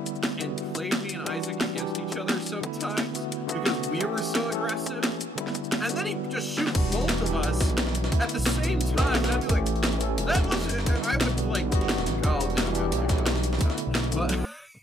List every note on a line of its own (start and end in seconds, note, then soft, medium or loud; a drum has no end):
0.00 0.37 D3 medium
0.00 0.38 G3 medium
0.00 0.39 B3 medium
0.00 0.40 E4 loud
0.06 closed hi-hat medium
0.06 shaker medium
0.15 shaker soft
0.23 snare loud
0.23 closed hi-hat medium
0.39 0.54 D3 medium
0.39 0.54 G3 medium
0.39 0.54 B3 medium
0.39 0.55 F#4 medium
0.39 closed hi-hat medium
0.39 shaker medium
0.58 closed hi-hat medium
0.58 shaker soft
0.75 kick loud
0.75 closed hi-hat medium
0.75 shaker medium
0.92 snare loud
0.92 closed hi-hat medium
1.09 closed hi-hat medium
1.09 shaker medium
1.23 1.74 E3 medium
1.23 1.75 G3 medium
1.23 1.76 D4 medium
1.23 kick loud
1.23 closed hi-hat medium
1.29 1.77 F#4 loud
1.43 closed hi-hat medium
1.43 shaker medium
1.53 shaker soft
1.61 snare loud
1.61 closed hi-hat medium
1.75 2.60 E3 medium
1.75 2.61 G3 medium
1.75 2.62 D4 medium
1.75 closed hi-hat medium
1.75 shaker medium
1.80 2.63 G4 medium
1.95 closed hi-hat medium
1.95 shaker soft
2.12 kick loud
2.12 closed hi-hat medium
2.12 shaker medium
2.29 snare loud
2.29 closed hi-hat medium
2.46 closed hi-hat medium
2.46 shaker medium
2.61 3.12 D3 medium
2.61 3.13 A3 medium
2.61 3.14 B3 medium
2.61 kick loud
2.61 closed hi-hat medium
2.66 3.14 E4 medium
2.81 closed hi-hat medium
2.81 shaker medium
2.90 shaker soft
2.98 snare loud
2.98 closed hi-hat medium
3.14 3.28 D3 medium
3.14 3.28 A3 medium
3.14 3.29 B3 medium
3.14 3.29 F#4 medium
3.14 closed hi-hat medium
3.14 shaker medium
3.32 closed hi-hat medium
3.32 shaker soft
3.46 3.97 D3 loud
3.46 3.98 A3 medium
3.46 3.99 B3 medium
3.46 kick loud
3.46 closed hi-hat medium
3.46 shaker medium
3.52 4.00 F#4 loud
3.66 snare loud
3.66 closed hi-hat medium
3.83 closed hi-hat medium
3.83 shaker medium
3.98 4.48 E3 loud
3.98 4.50 A3 medium
3.98 4.51 C#4 medium
3.98 kick loud
3.98 closed hi-hat medium
4.03 4.51 G4 loud
4.18 closed hi-hat medium
4.18 shaker medium
4.27 shaker soft
4.35 snare loud
4.35 closed hi-hat medium
4.49 5.18 E3 medium
4.49 5.19 A3 medium
4.49 5.20 C#4 medium
4.49 closed hi-hat medium
4.49 shaker medium
4.55 5.21 A4 loud
4.69 closed hi-hat medium
4.69 shaker soft
4.86 kick loud
4.86 closed hi-hat medium
4.86 shaker medium
5.04 snare loud
5.04 closed hi-hat medium
5.21 closed hi-hat medium
5.21 shaker medium
5.35 5.86 D3 medium
5.35 5.87 G3 medium
5.35 5.88 B3 medium
5.35 kick loud
5.35 closed hi-hat medium
5.41 5.89 E4 loud
5.47 snare soft
5.55 kick medium
5.55 closed hi-hat medium
5.55 shaker medium
5.64 shaker soft
5.72 snare loud
5.72 closed hi-hat loud
5.88 6.02 D3 medium
5.88 6.03 G3 medium
5.88 6.03 B3 medium
5.88 6.04 F#4 medium
5.88 closed hi-hat medium
5.88 shaker medium
5.98 shaker soft
6.58 snare medium
6.67 snare medium
6.72 7.45 E1 loud
6.72 7.22 E3 medium
6.72 7.24 G3 medium
6.72 7.25 D4 medium
6.72 kick loud
6.72 closed hi-hat medium
6.72 crash loud
6.77 7.26 F#4 loud
6.92 closed hi-hat medium
6.92 shaker medium
7.01 closed hi-hat soft
7.09 snare loud
7.09 closed hi-hat loud
7.09 closed hi-hat medium
7.18 closed hi-hat soft
7.24 8.09 E3 medium
7.24 8.10 G3 medium
7.24 8.11 D4 medium
7.24 closed hi-hat medium
7.24 shaker medium
7.29 8.12 G4 loud
7.43 8.11 B1 loud
7.43 closed hi-hat medium
7.43 shaker soft
7.61 kick loud
7.61 snare medium
7.61 closed hi-hat medium
7.61 shaker medium
7.70 closed hi-hat soft
7.78 snare loud
7.78 closed hi-hat loud
7.78 closed hi-hat medium
7.87 snare medium
7.95 closed hi-hat medium
7.95 shaker medium
8.04 snare medium
8.09 8.60 D3 medium
8.09 8.61 A3 medium
8.09 8.62 B3 medium
8.09 kick loud
8.09 closed hi-hat medium
8.09 closed hi-hat loud
8.15 8.63 E4 loud
8.21 snare soft
8.29 closed hi-hat medium
8.29 shaker medium
8.38 8.97 B1 loud
8.46 snare loud
8.46 closed hi-hat medium
8.46 closed hi-hat loud
8.56 closed hi-hat soft
8.62 8.76 D3 medium
8.62 8.77 A3 medium
8.62 8.77 B3 medium
8.62 8.78 F#4 medium
8.62 closed hi-hat medium
8.62 shaker medium
8.81 closed hi-hat medium
8.81 shaker soft
8.95 9.40 B1 medium
8.95 9.46 D3 loud
8.95 9.47 A3 medium
8.95 9.48 B3 medium
8.95 kick loud
8.95 snare loud
8.95 closed hi-hat medium
8.95 shaker medium
9.00 9.49 F#4 loud
9.07 closed hi-hat soft
9.15 snare loud
9.15 closed hi-hat medium
9.15 closed hi-hat loud
9.24 snare loud
9.24 closed hi-hat medium
9.32 closed hi-hat medium
9.32 shaker medium
9.41 closed hi-hat medium
9.46 10.19 A1 loud
9.46 9.97 E3 loud
9.46 9.98 A3 medium
9.46 9.99 C#4 medium
9.46 kick loud
9.46 closed hi-hat loud
9.46 closed hi-hat medium
9.52 10.00 G4 loud
9.66 closed hi-hat medium
9.66 shaker medium
9.76 closed hi-hat soft
9.84 snare loud
9.84 closed hi-hat loud
9.84 closed hi-hat medium
9.93 closed hi-hat soft
9.98 10.67 E3 medium
9.98 10.68 A3 medium
9.98 10.69 C#4 medium
9.98 closed hi-hat medium
9.98 shaker medium
10.03 10.70 A4 loud
10.18 10.68 E1 loud
10.18 closed hi-hat loud
10.18 closed hi-hat medium
10.18 shaker soft
10.35 kick loud
10.35 snare medium
10.35 closed hi-hat medium
10.35 shaker medium
10.44 closed hi-hat soft
10.52 snare loud
10.52 closed hi-hat loud
10.52 closed hi-hat medium
10.61 snare medium
10.69 10.94 G1 loud
10.69 closed hi-hat medium
10.69 shaker medium
10.78 snare medium
10.84 11.34 D3 medium
10.84 11.35 G3 medium
10.84 11.36 B3 medium
10.84 kick loud
10.84 closed hi-hat medium
10.89 11.37 E4 medium
10.96 snare soft
11.04 closed hi-hat medium
11.04 shaker medium
11.13 11.74 B1 loud
11.21 snare loud
11.21 closed hi-hat medium
11.30 closed hi-hat soft
11.36 11.51 D3 medium
11.36 11.51 G3 medium
11.36 11.52 B3 medium
11.36 11.52 F#4 medium
11.36 closed hi-hat medium
11.36 shaker medium
11.55 closed hi-hat medium
11.55 shaker soft
11.69 12.00 G1 medium
11.69 12.20 D3 loud
11.69 12.21 G3 medium
11.69 12.22 B3 loud
11.69 kick loud
11.69 closed hi-hat medium
11.69 shaker medium
11.75 12.23 F#4 loud
11.81 snare soft
11.81 closed hi-hat soft
11.89 snare loud
11.89 closed hi-hat medium
11.98 12.08 D1 loud
11.98 snare medium
11.98 closed hi-hat soft
12.06 12.22 A1 medium
12.06 snare soft
12.06 closed hi-hat medium
12.06 shaker medium
12.21 12.94 E1 loud
12.21 12.71 E3 loud
12.21 12.73 G3 medium
12.21 12.74 D4 medium
12.21 kick loud
12.21 closed hi-hat medium
12.26 12.74 F#4 loud
12.41 closed hi-hat medium
12.41 shaker medium
12.50 closed hi-hat soft
12.58 snare loud
12.58 closed hi-hat medium
12.67 closed hi-hat soft
12.72 13.57 E3 medium
12.72 13.58 G3 medium
12.72 13.59 D4 medium
12.72 closed hi-hat medium
12.72 shaker medium
12.78 13.60 G4 loud
12.92 13.59 B1 loud
12.92 closed hi-hat medium
12.92 shaker soft
13.09 kick loud
13.09 snare medium
13.09 closed hi-hat medium
13.09 shaker medium
13.18 closed hi-hat soft
13.26 snare loud
13.26 closed hi-hat medium
13.36 snare medium
13.43 closed hi-hat medium
13.43 shaker medium
13.53 snare medium
13.58 14.09 D3 medium
13.58 14.10 A3 medium
13.58 14.11 B3 medium
13.58 kick loud
13.58 closed hi-hat medium
13.63 14.12 E4 loud
13.70 snare soft
13.78 closed hi-hat medium
13.78 shaker medium
13.87 14.45 B1 loud
13.95 snare loud
13.95 closed hi-hat medium
14.04 closed hi-hat soft
14.11 14.25 D3 medium
14.11 14.26 A3 medium
14.11 14.26 B3 medium
14.11 14.26 F#4 medium
14.11 closed hi-hat medium
14.11 shaker medium
14.29 closed hi-hat medium
14.29 shaker soft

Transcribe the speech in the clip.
and played me and Isaac against each other sometimes because we were so aggressive. And then he'd just shoot both of us at the same time, and I'd be like, that was it. And I would like, I'll admit I got ticked off at the time, but